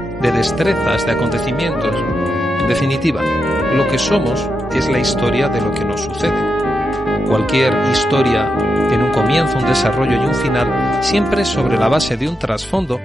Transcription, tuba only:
0.20 D#2
0.65 A#1
1.08 D#2
1.70 A#1
2.13 F2
2.57 A#1
3.19 D#2
3.64 A#1
4.07 D#2
4.70 D#2
5.14 A#1
5.57 D#2
6.20 G#1
6.63 D#2
7.06 G#1
7.68 G#1
8.11 D#2
8.54 G#1
9.16 C2
9.59 G2
10.04 C2
10.66 C2
11.09 G2
11.52 C2

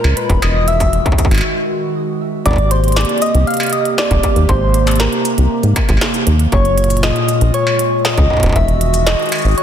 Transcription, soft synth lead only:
Already playing: A#4
0.17 B4
0.42 D#5
0.68 E5
2.46 D5
2.71 C5
2.97 D5
3.22 D#5
3.47 F5
3.73 D#5
3.98 D5
4.49 C5
5.00 A#4
6.52 C#5
7.03 D#5
7.54 C#5
8.05 D#5
8.56 E5
9.07 D#5
9.58 C#5

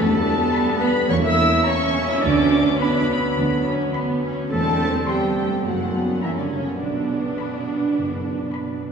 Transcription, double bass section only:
Already playing: E2
1.10 E2
2.24 D2
3.38 D2
4.52 E2
5.66 F#2
6.81 B1
7.97 F#1

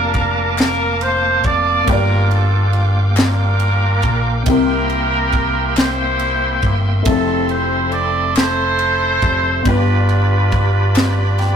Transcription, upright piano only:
Already playing: A#3 D4 F4 A#4 A5
1.84 G2 A#3 D4 F4
1.89 G4 D5
4.43 C3 A#3 C4 E4
4.49 G4 A#4
7.02 A3 C4 E4
7.08 F3 A4
9.63 G2 B3 D4 F4
9.68 G4 B4
11.39 G5

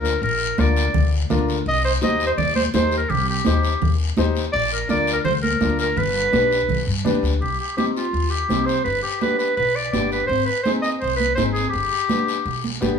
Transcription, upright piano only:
Already playing: D4 F4 A#4
0.58 D4 F4 A#4
1.30 D4 F4 A#4
2.01 D#4 G4 C5
2.74 D#4 G4 C5
3.46 D#4 G4 C5
4.17 D#4 G4 C5
4.89 D4 F4 A#4
5.61 D4 F4 A#4
6.32 D4 G4 B4
7.05 D4 G4 B4
7.77 C4 D#4 G4
8.49 C4 D#4 G4
9.21 B3 D4 G4
9.93 B3 D4 G4
10.65 C4 D#4 G#4
11.37 C4 D#4 G#4
12.09 B3 D4 G4
12.81 B3 D4 G4

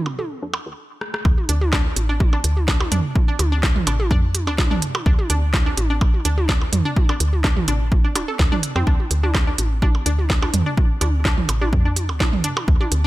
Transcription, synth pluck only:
0.19 A4
0.43 D4
1.49 D4
1.73 D4
2.09 D4
2.33 D4
2.68 D4
2.92 D4
3.28 D4
3.52 D4
3.87 D4
4.11 D4
4.47 D4
4.71 D4
5.06 D4
5.30 D4
5.66 D4
5.90 D4
6.25 D4
6.49 D4
6.85 D4
7.09 D4
7.44 D4
7.68 D4
8.04 D4
8.15 D4
8.28 A4
8.52 D4
8.76 C4
8.87 D4
9.23 D4
9.47 D4
9.82 D4
10.06 D4
10.42 D4
10.66 D4
11.01 D4
11.25 D4
11.61 D4
11.85 D4
12.20 D4
12.44 D4
12.81 D4

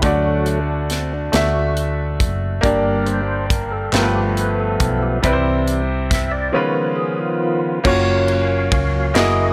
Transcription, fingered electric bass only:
0.03 D2
1.33 D2
2.20 F#1
2.64 G1
3.93 G1
4.80 B1
5.24 C2
7.85 F#1
8.72 C#2
9.15 F#1

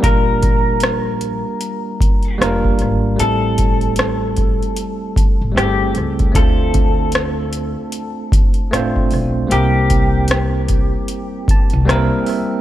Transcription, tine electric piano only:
0.00 G3 A#3 D4 F4
0.05 A#4
2.38 G3 A#3 D4
2.42 F4 A#4
3.16 G3 A3 C4
3.20 E4 A4
5.52 G3 A3 C4
5.56 E4 G#4
5.64 A4
6.32 A3 C4 D4
6.36 F4 C5
8.71 A3 C4 D4
8.75 F4 C5
9.47 G3 A#3 C4
9.51 E4 A#4
11.51 A5
11.85 G3 A#3 C4 G5
11.89 E4 A#4
12.27 E5

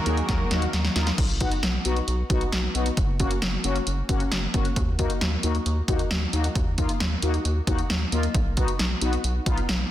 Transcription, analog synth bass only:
0.06 D#2
0.29 D#2
0.51 D#2
0.73 D#2
0.96 D#2
1.18 B1
1.63 B1
1.85 B1
2.08 B1
2.30 B1
2.52 B1
2.75 B1
2.97 F#1
3.42 F#1
3.64 F#1
3.87 F#1
4.09 F#1
4.32 F#1
4.54 F#1
4.76 D#2
5.21 D#2
5.44 D#2
5.66 D#2
5.88 D#2
6.11 D#2
6.33 D#2
6.55 D#2
7.00 D#2
7.23 D#2
7.45 D#2
7.67 D#2
7.90 D#2
8.12 D#2
8.35 B1
8.79 B1
9.02 B1
9.24 B1
9.46 B1
9.69 B1

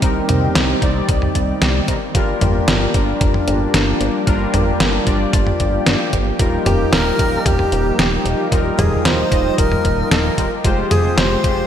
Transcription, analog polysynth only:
0.02 G3 C4 D#4 A#4
0.82 G3 C4 D#4 D5
1.88 G3 C4 D#4 A#4
2.15 G3 D4 F4 A#4
2.94 G3 D4 F4 A#4
4.27 G3 D4 F4 A#4
5.07 G3 D4 F4 D5
6.39 G3 D#4 F4 A#4
7.19 G3 D#4 F4 A#4
8.52 G3 D#4 F4 A#4
9.31 G3 D#4 F4 D#5
10.38 G3 D#4 F4 A#4
10.64 G#3 F4 G4 C5
11.44 G#3 F4 G4 C5

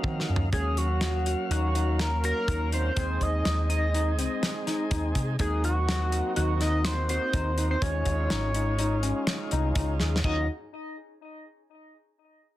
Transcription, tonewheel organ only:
Already playing: F#3 A#3 D#4 F5
0.52 F#3 A#3 C#4 F5
2.96 G#3 C4 D#4 G#4
5.38 A#3 C4 D#4 F#4
7.81 G#3 C#4 D#4 F4
10.24 F#3 A#3 C#4 F4

